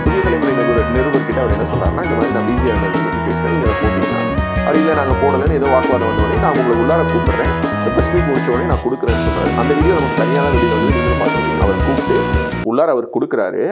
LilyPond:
<<
  \new Staff \with { instrumentName = "Clean electric guitar" } { \time 5/4 \key e \lydian \tempo 4 = 166 dis''8 dis''4 cis''8 b'8 ais'4 dis''8 gis'8 fis'8 | r8 fis''8 dis''8 b'4 dis''8 e''8 b'4 dis''8 | e''8 e''4 dis''8 cis''8 ais'4 dis''8 gis'8 fis'8 | r8 fis''8 dis''8 b'4 dis''8 e''8 b'4 dis''8 |
e''8 e''4 dis''8 cis''8 b'4 dis''8 r4 | b'4 fis'8 ais'8 b4 dis''8 b'8 dis''4 | ais'8 cis''8 ais'4 b'8 dis''8 fis'4 b'8 ais'8 | }
  \new Staff \with { instrumentName = "Trumpet" } { \time 5/4 \key e \lydian ais'8 b'8 dis''2 r2 | r8 gis'8 fis'4 ais'4 ais'4 ais'4 | cis''4 cis''4 dis''4 dis''4 ais'8. r16 | r8 ais'4 b'4 fis'8 gis'8 b'4. |
ais'8 b'8 dis''2 r2 | e'4 fis'4 ais'4 b'4 b'4 | cis''4 ais'4 b'4 b'4. r8 | }
  \new Staff \with { instrumentName = "Overdriven electric guitar" } { \time 5/4 \key e \lydian r1 r4 | r1 r4 | r1 r4 | r1 r4 |
r1 r4 | <e gis b e'>8 <gis b e'>8 <e gis b e'>4. <gis b e'>8 <e gis b e'>8 <gis b e'>8 <e gis b e'>8 <gis b e'>8 | <dis fis b dis'>8 <fis b dis'>8 <dis fis b dis'>4. <fis b dis'>8 <dis fis b dis'>8 <fis b dis'>8 <dis fis b dis'>8 <fis b dis'>8 | }
  \new Staff \with { instrumentName = "Clean electric guitar" } { \clef bass \time 5/4 \key e \lydian << { <gis b dis' fis'>4 dis'4 dis'8 fis'8 b2 | r4 dis'4 cis'16 dis'16 fis'2~ fis'8 | <fis ais dis' gis'>4 dis'4 dis'8 gis'8 ais2 | r4 dis'4 dis'8 dis'8 b2 |
<e b dis' gis'>4 dis'4 dis'8 gis'8 b4 r4 | r1 r4 | r1 r4 | } \\ { dis8 gis4 gis2 gis8 dis8 gis8 | e,8 e4 e2 e8 e,8 e8 | fis,8 fis4 fis2 fis8 fis,8 fis8 | e,8 e4 e2 e8 e,8 e8 |
e,8 e4 e2 e4.~ | e1 r4 | r1 r4 | } >> }
  \new Staff \with { instrumentName = "Fingered electric bass" } { \clef bass \time 5/4 \key e \lydian dis,16 r16 dis,8 r16 cis8 dis,16 dis,8 dis16 r16 dis16 r16 dis,4. | e,16 r16 e,8 r16 gis,8 b,,16 e,8 e16 r16 e16 r16 e,4. | fis,16 r16 fis,8 r16 ais,8 cis,16 fis,8 fis16 r16 fis16 r16 fis,4. | e,16 r16 e,8 r16 fis,8 gis,,16 e,8 e16 r16 e16 r16 e,4. |
e,16 r16 e,8 r16 gis,8 b,,16 e,8 e16 r16 e16 r16 e,8 r4 | e,8 r16 b,,8 e,8 r16 e,8 dis,16 r16 e8. e,8 e,8 gis,16 | dis,8. dis8 dis,8. fis,8 dis,8 r16 ais,,8. dis,16 r16 ais,,8 | }
  \new DrumStaff \with { instrumentName = "Drums" } \drummode { \time 5/4 <hh bd>8 <hh bd>8 <hh sn>8 hh8 <hh bd>8 <hh bd sn>8 <hh sn>8 hh8 \tuplet 3/2 { <bd sn>8 toml8 tomfh8 } | <hh bd>8 <hh sn>8 <hh sn>8 hh8 <hh bd>8 <hh bd sn>8 <hh sn>8 hh8 <hh sn>8 hh8 | <hh bd>8 <hh bd>8 <hh sn>8 hh8 <hh bd>8 <hh bd sn>8 <hh sn>8 <hh sn>8 <hh bd sn>8 <hh sn>8 | <hh bd>8 hh8 <hh sn>8 hh8 <hh bd sn>8 <hh bd>8 <hh sn>8 hh8 hh8 hh8 |
<hh bd>8 <hh bd sn>8 <hh sn>8 hh8 <hh bd sn>8 <hh bd>8 <hh sn>8 hh8 <cymc bd>4 | <cymc bd>8 <bd cymr sn>8 <cymr sn>8 <cymr sn>8 <bd cymr sn>8 <cymr sn>8 <cymr sn>8 cymr8 <bd cymr>8 <cymr sn>8 | <bd cymr>8 <bd cymr>8 <cymr sn>8 cymr8 <bd cymr sn>8 <bd cymr sn>8 <cymr sn>8 cymr8 <bd cymr sn>8 <cymr sn>8 | }
>>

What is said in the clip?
புதிய தலைமுறை நிருபர் நிருபர்கிட்ட அவர் என்ன சொல்கிறாருன்னா இந்த மாதிரி நான் பிஜே எனர்ஜி பற்றி பேசினேன் நீங்கள் அதை போட்டிங்களான்னு. அவர் இல்லை நாங்கள் போடலன்னு ஏதோ வாக்குவாதம் வந்தோடனே நான் உங்களை உள்ளார கூப்பிட்றேன். இந்த ப்ரெஸ் மீட் முடிச்ச உடனே நான் கொடுக்குறேன்னு சொல்கிறாரு அந்த வீடியோ நமக்கு தனியாக தான் வெளியில் வந்து நீங்களும் பார்த்துருப்பீங்க. அவரை கூப்பிட்டு உள்ளார அவர் கொடுக்குறாரு.